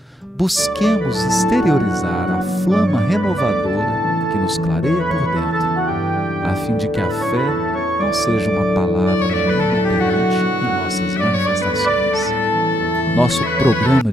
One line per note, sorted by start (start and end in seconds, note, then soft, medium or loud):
0.57 1.69 D2 medium
0.57 0.73 D5 medium
0.75 0.84 C#5 medium
0.84 1.36 F#3 soft
0.84 1.37 A3 soft
0.84 1.37 D4 soft
0.84 1.00 D5 medium
1.01 1.12 B4 medium
1.11 1.69 A2 medium
1.11 1.27 A4 medium
1.29 1.55 A4 medium
1.37 1.69 F#3 soft
1.37 2.95 A3 soft
1.37 1.90 D4 soft
1.55 1.65 F#4 medium
1.64 2.22 B2 medium
1.64 2.41 F#4 medium
1.89 2.42 F#3 soft
1.89 2.43 B3 soft
1.89 2.44 D4 soft
2.16 2.75 F#2 medium
2.43 2.75 F#3 soft
2.43 2.96 B3 soft
2.43 4.10 D4 soft
2.69 3.28 G2 medium
2.69 2.86 D5 loud
2.87 2.97 C#5 medium
2.95 3.48 G3 soft
2.95 3.49 A3 soft
2.95 3.50 B3 soft
2.95 3.12 D5 medium
3.13 3.21 B4 medium
3.22 3.81 D2 medium
3.22 3.37 B4 medium
3.38 3.65 D5 loud
3.49 3.81 G3 soft
3.49 4.03 A3 soft
3.49 6.15 B3 soft
3.65 3.75 A4 medium
3.77 4.34 A2 medium
3.77 4.52 A4 medium
4.03 4.55 E3 soft
4.03 4.56 A3 soft
4.03 4.57 C#4 soft
4.30 4.81 E2 medium
4.56 5.09 E3 soft
4.56 5.10 A3 soft
4.56 5.10 C#4 soft
4.82 5.34 E2 medium
4.82 4.99 C#5 medium
4.99 5.10 B4 medium
5.10 5.61 E3 soft
5.10 5.62 A3 soft
5.10 5.62 C#4 soft
5.10 5.25 C#5 loud
5.26 5.37 B4 medium
5.35 5.94 E2 medium
5.35 5.50 A4 medium
5.52 5.79 A4 medium
5.62 5.94 E3 soft
5.62 7.20 A3 soft
5.62 6.22 C#4 soft
5.77 5.89 F#4 medium
5.87 6.47 G2 medium
5.87 6.63 G4 medium
6.15 6.67 G3 soft
6.15 6.69 B3 soft
6.15 6.70 D4 soft
6.42 7.00 D2 medium
6.69 7.00 G3 soft
6.69 7.21 B3 soft
6.69 7.27 D4 medium
6.95 7.53 A2 medium
6.95 7.10 B4 medium
7.10 7.22 A4 medium
7.20 7.74 A3 soft
7.20 7.74 B3 soft
7.20 7.74 C#4 soft
7.20 7.37 C#5 medium
7.36 7.48 B4 medium
7.47 8.06 E2 medium
7.47 7.75 A4 medium
7.74 8.27 A3 soft
7.74 10.39 B3 soft
7.74 8.08 C#4 soft
7.74 8.02 C#5 medium
8.00 9.06 D2 medium
8.00 8.76 D5 medium
8.27 8.79 F#3 soft
8.27 8.80 A3 soft
8.27 8.81 D4 medium
8.54 9.12 A2 medium
8.80 9.12 F#3 soft
8.80 9.34 A3 soft
8.80 9.34 D4 soft
9.05 10.19 D2 medium
9.05 9.22 D5 medium
9.21 9.33 C#5 medium
9.21 9.30 C#5 medium
9.30 9.86 F#3 soft
9.30 9.34 E5 medium
9.34 9.87 A3 soft
9.34 9.87 D4 soft
9.34 9.50 D5 medium
9.34 9.49 D5 loud
9.48 9.60 B4 medium
9.59 10.19 A2 medium
9.59 9.73 A4 medium
9.59 9.70 A4 medium
9.70 9.85 A4 medium
9.70 9.80 A4 medium
9.70 9.74 B4 medium
9.85 10.19 F#3 soft
9.85 11.46 A3 soft
9.85 10.40 D4 soft
9.85 10.00 G4 medium
10.00 10.10 F#4 medium
10.10 10.88 F#4 medium
10.10 10.14 A4 medium
10.14 10.72 B2 medium
10.14 11.17 F#4 medium
10.39 10.93 F#3 soft
10.39 10.94 B3 soft
10.39 10.94 D4 soft
10.66 11.25 F#2 medium
10.94 11.25 F#3 soft
10.94 11.47 B3 soft
10.94 12.59 D4 soft
11.17 11.78 G2 medium
11.17 11.35 D5 medium
11.17 11.21 E5 medium
11.21 11.34 D5 medium
11.34 11.47 C#5 medium
11.34 11.46 C#5 medium
11.45 11.98 G3 soft
11.45 11.99 A3 soft
11.45 11.99 B3 soft
11.45 11.61 D5 medium
11.45 11.62 D5 medium
11.61 11.70 B4 medium
11.61 11.73 B4 medium
11.72 12.31 D2 medium
11.72 11.88 B4 medium
11.72 11.85 B4 medium
11.85 12.14 D5 loud
11.85 12.14 D5 medium
11.85 11.88 E5 medium
11.99 12.31 G3 soft
11.99 12.53 A3 soft
11.99 14.01 B3 soft
12.14 12.23 A4 medium
12.14 12.22 A4 medium
12.23 12.84 A2 medium
12.23 13.00 A4 medium
12.23 12.27 B4 medium
12.27 13.31 A4 medium
12.53 13.05 E3 soft
12.53 13.06 A3 soft
12.53 13.06 C#4 soft
12.80 13.31 E2 medium
13.06 13.58 E3 soft
13.06 13.59 A3 soft
13.06 13.59 C#4 soft
13.29 13.85 E2 medium
13.29 13.44 C#5 medium
13.29 13.43 C#5 medium
13.43 13.58 B4 medium
13.43 13.47 E5 medium
13.47 13.60 B4 medium
13.57 14.01 E3 soft
13.57 14.01 A3 soft
13.57 14.01 C#4 soft
13.57 13.72 C#5 loud
13.57 13.73 C#5 medium
13.73 13.83 B4 medium
13.73 13.85 B4 medium
13.83 14.01 E2 medium
13.83 13.99 A4 medium
13.83 13.98 A4 medium
13.83 13.87 C#5 medium
13.98 14.01 B4 medium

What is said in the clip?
busquemos exteriorizar a flama renovadora que nos clareia por dentro, a fim de que a fé não seja uma palavra inoperante em nossas manifestações. Nosso programa